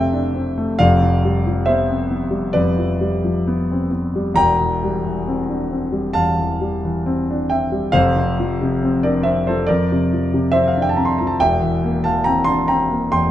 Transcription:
Already playing: F2 C3 A3 C4 D4 C5 D5 E5 F5 G5 A5
0.13 D4
0.35 C4
0.58 A3
0.79 F1 F2 D5 F5
1.02 F3
1.25 G3
1.47 F3
1.66 B3 C5 E5
1.89 C4
2.10 B3
2.31 G3
2.53 F2 B4 D5
2.78 F3
3.01 G3
3.24 F3
3.47 B3
3.72 C4
3.91 B3
4.15 G3
4.34 E1 E2 G5 A#5
4.61 E3
4.84 G3
5.05 E3
5.28 C4
5.49 D4
5.71 C4
5.92 G3
6.13 E2 F5 A5
6.40 E3
6.61 G3
6.85 E3
7.06 C4
7.30 D4
7.50 C4 E5 G5
7.72 G3
7.92 F1 F2 C5 F5
8.16 C3
8.40 F3
8.61 C3
8.83 C4
9.03 D4 A#4 D5
9.23 C4 C5 E5
9.47 F3 A4 C5
9.67 F2 A#4 D5
9.92 C3
10.13 F3
10.34 C3
10.52 C4 C5 E5
10.68 F5
10.77 D4
10.82 G5
10.89 A5
10.96 C4 A#5
11.05 C6
11.18 F3 A#5
11.27 A5
11.40 E1 E2 E5 G5
11.62 E3
11.84 A#3
12.04 E3 F5 A5
12.24 C4 G5 A#5
12.44 D4 A5 C6
12.68 C4 G5 A#5
12.91 A#3
13.12 E2 G5 C6

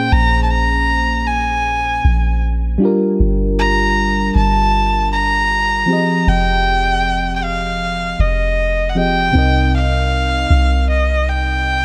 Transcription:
Already playing: A#2 A#3 C#4 G#4 C5 G5
0.12 A#1 A#5
0.44 A5
0.50 A#5
1.27 G#5
2.04 A#1
2.78 G3 D4 F4
2.83 G4 A#4
3.19 G1
3.59 A#5
4.35 G1 A5
5.13 A#5
5.86 F3 C4 G4
5.91 G#4 D#5
6.27 F1 G5
7.36 G5
7.44 F5
8.19 F1 D#5
8.89 F#5
8.95 F3 C4 G4 G#4 D#5 G5
9.31 C2 C3 C4 D#4
9.37 A#4 D#5
9.74 F5
10.50 C2
10.90 D#5
11.28 G5

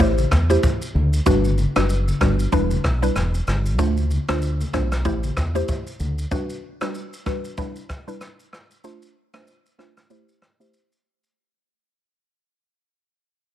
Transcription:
0.00 A1 A3 E4 G4 C5, kick, shaker
0.18 high conga, shaker
0.31 E2, kick, cross-stick, shaker
0.50 A3 E4 G4 C5, shaker
0.63 kick, low conga, shaker
0.82 shaker
0.95 D2, high conga
1.13 shaker
1.26 G1 G3 D4 F#4 B4, kick, low conga, shaker
1.45 high conga, shaker
1.58 high conga, shaker
1.76 F#1 G3 D4 F#4 B4, cross-stick, shaker
1.89 shaker
2.08 high conga, shaker
2.21 G1 G3 D4 F#4 B4, kick, cross-stick, low conga, shaker
2.39 shaker
2.52 E1 G3 D4 E4 B4, kick, shaker
2.71 high conga, shaker
2.84 B1, kick, cross-stick
3.02 G3 D4 E4 B4, shaker
3.16 E1, cross-stick, low conga, shaker
3.34 shaker
3.47 G1, cross-stick, high conga, shaker
3.66 shaker
3.79 D2 A3 D4 F4 C5, kick, low conga, shaker
3.97 high conga, shaker
4.10 high conga, shaker
4.29 D2 A3 D4 F4 C5, cross-stick, shaker
4.42 shaker
4.61 high conga, shaker
4.73 B1 A3 D4 F4 C5, kick, cross-stick, low conga, shaker
4.92 cross-stick, shaker
5.05 A1 A3 E4 G4 C5, kick, shaker
5.23 high conga, shaker
5.37 E2, kick, cross-stick, shaker
5.55 A3 E4 G4 C5, shaker
5.68 kick, low conga, shaker
5.87 shaker
6.00 D2, high conga, shaker
6.18 shaker
6.31 G3 D4 F#4 B4, kick, shaker
6.50 shaker
6.81 G3 D4 F#4 B4, cross-stick, shaker
6.95 shaker
7.13 shaker
7.26 G3 D4 F#4 B4, kick, cross-stick, shaker
7.45 shaker
7.58 G3 D4 E4 B4, kick, shaker
7.76 shaker
7.89 kick, cross-stick, shaker
8.07 G3 D4 E4 B4, shaker
8.21 cross-stick, shaker
8.40 shaker
8.53 cross-stick
8.71 shaker
8.84 A3 D4 F4 C5, shaker
9.02 shaker
9.34 A3 D4 F4 C5, cross-stick, shaker
9.47 shaker
9.66 shaker
9.78 A3 D4 F4 C5, cross-stick
9.97 cross-stick, shaker
10.10 A3 E4 G4 C5, shaker
10.29 shaker
10.42 cross-stick
10.60 A3 E4 G4 C5, shaker
10.74 shaker
10.92 shaker
11.24 shaker

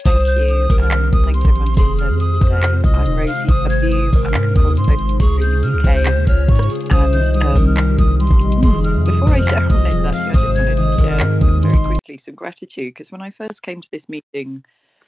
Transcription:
0.00 closed hi-hat
0.05 C2 D#3 C4 G4 C5 D#6, kick, closed hi-hat
0.27 G6, closed hi-hat
0.48 D#6, closed hi-hat
0.70 C2 A#4, kick, open hi-hat
0.81 F6
0.91 clap, closed hi-hat
1.13 C2 D#6, kick, closed hi-hat
1.34 C6, closed hi-hat
1.41 A#1, kick, closed hi-hat
1.48 closed hi-hat
1.56 closed hi-hat
1.66 closed hi-hat
1.77 F1 C3 G#3 F4 G#4 C6, kick, closed hi-hat
1.98 F6, closed hi-hat
2.09 F2
2.20 D#6, closed hi-hat
2.41 F2 C5, kick, open hi-hat
2.52 F6
2.63 clap, closed hi-hat
2.84 C2 D#5 D#6, kick, closed hi-hat
3.06 D#1, closed hi-hat
3.27 F5 F6, open hi-hat
3.48 G#1 D#4 C5 D#6, kick, closed hi-hat
3.70 G#6, closed hi-hat
3.91 D#6, closed hi-hat
4.13 G#1 A#4, kick, open hi-hat
4.24 F6
4.34 G#2, clap, closed hi-hat
4.56 D#2 D#6, kick, closed hi-hat
4.77 G#2 C6, closed hi-hat
4.84 G#1, kick, closed hi-hat
4.91 closed hi-hat
4.99 closed hi-hat
5.09 closed hi-hat
5.20 C#2 C#3 F4 G#4 C#6, kick, closed hi-hat
5.41 G6, closed hi-hat
5.63 C#3 F6, closed hi-hat
5.73 C#2
5.84 C#2 C5, kick, open hi-hat
5.95 G6
6.06 clap, closed hi-hat
6.16 D#2
6.27 C#2 C#5 F6, kick, closed hi-hat
6.48 G#2 C#6, kick, closed hi-hat
6.56 cross-stick, closed hi-hat
6.63 closed hi-hat
6.70 G#4, closed hi-hat, open hi-hat
6.75 closed hi-hat
6.81 closed hi-hat
6.86 closed hi-hat
6.91 C2 C3 G3 D#4 G4 C5 D#6, kick, closed hi-hat
7.13 D#3 G6, closed hi-hat
7.34 G3 D#6, closed hi-hat
7.56 C2 C4 A#4, kick, open hi-hat
7.67 F6
7.77 C5, clap, closed hi-hat
7.99 C2 C4 D#6, kick, closed hi-hat
8.20 G3 C6, closed hi-hat
8.27 A#1, kick, closed hi-hat
8.34 closed hi-hat
8.41 D#3, closed hi-hat
8.52 closed hi-hat
8.63 F1 F2 C3 G#3 F4 G#4 C6, kick, closed hi-hat
8.84 C3 F6, closed hi-hat
8.95 F2
9.06 F3 D#6, closed hi-hat
9.27 F2 G#3 C5, kick, open hi-hat
9.38 F6
9.48 C4, clap, closed hi-hat
9.70 C2 G#3 D#5 D#6, kick, closed hi-hat
9.91 D#1 F3, closed hi-hat
10.13 C3 F5 F6, open hi-hat
10.34 G#1 G#2 D#4 C5 D#6, kick, closed hi-hat
10.55 C3 G#6, closed hi-hat
10.77 D#3 D#6, closed hi-hat
10.98 G#1 G#3 A#4, kick, open hi-hat
11.09 F6
11.20 G#2 C4, clap, closed hi-hat
11.41 D#2 G#3 D#6, kick, closed hi-hat
11.63 G#2 D#3 C6, closed hi-hat
11.70 G#1, kick, closed hi-hat
11.77 closed hi-hat
11.84 C3, closed hi-hat
11.95 closed hi-hat

